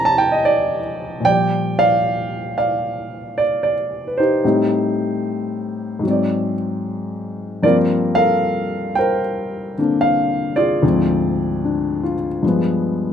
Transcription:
Already playing: F2 C3 D#3 G3 A3 D4 G#5 A5 A#5
0.05 A5
0.18 G5
0.32 D#5
0.45 D5
1.20 A#2 F3
1.25 G3 D5 G5
1.32 D5
1.79 D5 F5
2.58 D5 F5
3.38 D5
3.63 D5
4.07 B4
4.18 D#4 G4 C5
4.45 A2 G3 C4 D#4
5.99 G#2 F#3
6.07 C4 D5
7.63 G2 F3 A#3 F4 A#4 D5
7.67 C4
8.15 A4 A#4 F5
8.95 A#4 C5 G5
9.78 D3 A#3 C4 D4
10.01 F5
10.56 F4 G#4 D5
10.83 D2 G#2 F3 C4
11.64 D4
12.03 F4
12.43 G2 F3 G#3
12.48 B3

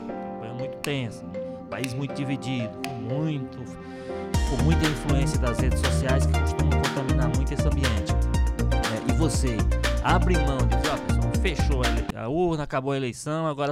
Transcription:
0.09 F2 F3 G3 C4 F4 G4
0.34 swell
0.59 C5
0.84 finger snap
1.34 C5
1.72 D5
1.84 finger snap
2.09 G3 C4 F4 G4 D5
2.60 D#5
2.84 F5, finger snap
3.10 C5
4.09 G3 C4 F4 G4
4.34 D#3 A#3 D#4 F4 G4 A#4 A#5, kick, closed hi-hat, crash, impact
4.47 muted clean electric guitar stroke, closed hi-hat
4.59 D#2 A#3, closed hi-hat
4.71 A#3 C4 D#4 F4 G4 A#4 G5, closed hi-hat
4.84 snare, clap, closed hi-hat
4.96 closed hi-hat
5.09 D#3 D4 F5, kick, closed hi-hat
5.21 A#3 D#4 F4 G4 A#4, closed hi-hat
5.34 muted clean electric guitar stroke, kick, closed hi-hat
5.46 D5, closed hi-hat
5.59 D#2 D#4, kick, closed hi-hat
5.71 D4 C5, closed hi-hat
5.84 C4 D5, snare, clap, closed hi-hat
5.97 closed hi-hat
6.09 D#2 D#5, muted clean electric guitar stroke, closed hi-hat
6.22 D4, closed hi-hat
6.34 A#3 D#4 F4 G4 A#4 F5, closed hi-hat
6.47 closed hi-hat
6.59 D#2, muted clean electric guitar stroke, closed hi-hat
6.71 A#3 C4 D#4 F4 G4 A#4 F5, closed hi-hat
6.84 muted clean electric guitar stroke, snare, clap, closed hi-hat
6.96 D4, closed hi-hat
7.09 D#3 D4 D#5, kick, closed hi-hat
7.21 A#3 D#4 F4 G4 A#4, closed hi-hat
7.34 C4, kick, closed hi-hat
7.47 closed hi-hat
7.59 D#2 D5, muted clean electric guitar stroke, kick, closed hi-hat
7.71 D4, closed hi-hat
7.84 C5, muted clean electric guitar stroke, snare, clap, closed hi-hat
7.97 D#4, closed hi-hat
8.09 A#1 C4 D4 F4 A#4 C5, kick, closed hi-hat
8.22 closed hi-hat
8.34 A#5, kick, closed hi-hat
8.47 muted clean electric guitar stroke, closed hi-hat
8.59 A#1 A#3, closed hi-hat
8.71 C4 D4 F4 A#4 C5 G5, closed hi-hat
8.84 snare, clap, closed hi-hat
8.96 closed hi-hat
9.09 A#2 D4 F5, kick, closed hi-hat
9.21 C4 D4 F4 A#4 C5, closed hi-hat
9.34 muted clean electric guitar stroke, kick, closed hi-hat
9.47 D5, closed hi-hat
9.59 A#1 F4, kick, closed hi-hat
9.71 D4 C5, closed hi-hat
9.84 C4 D5, snare, clap, closed hi-hat
9.97 closed hi-hat
10.09 A#1 F5, muted clean electric guitar stroke, closed hi-hat
10.22 D4, closed hi-hat
10.34 A#3 C4 D4 F4 A#4 C5 G5, closed hi-hat
10.47 closed hi-hat
10.59 A#1, muted clean electric guitar stroke, closed hi-hat
10.71 C4 D4 F4 A#4 D5 G5, closed hi-hat
10.84 muted clean electric guitar stroke, snare, clap, closed hi-hat
10.97 D4, closed hi-hat
11.09 A#2 D4 F5, kick, closed hi-hat
11.22 C4 D4 F4 A#4 D5, closed hi-hat
11.34 A#3, kick, closed hi-hat
11.47 closed hi-hat
11.59 A#1 G5, muted clean electric guitar stroke, kick, closed hi-hat
11.72 C4, closed hi-hat
11.84 F5, muted clean electric guitar stroke, snare, clap, closed hi-hat
11.97 D4, closed hi-hat

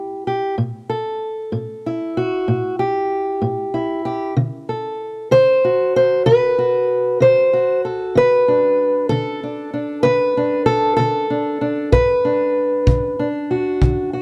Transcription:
Already playing: A2 E4 G4
0.27 G4
0.58 A2
0.90 A4
1.52 A2
1.86 E4
2.17 F#4
2.48 A2
2.79 G4
3.42 A2
3.74 E4
4.05 G4
4.37 D3
4.69 A4
5.31 D3 C5
5.65 F#4
5.96 C5
6.26 D3 B4
6.58 F#4
7.20 D3 C5
7.53 F#4
7.85 A4
8.15 D3 B4
8.48 D4
9.09 D3 A4
9.43 D4
9.74 D4
10.03 D3 B4
10.37 D4
10.66 A4
10.97 D3 A4
11.30 D4
11.61 D4
11.92 D3 B4, kick
12.25 D4
12.87 D3, kick
13.19 D4
13.51 F#4
13.82 D3, kick
14.13 F#4

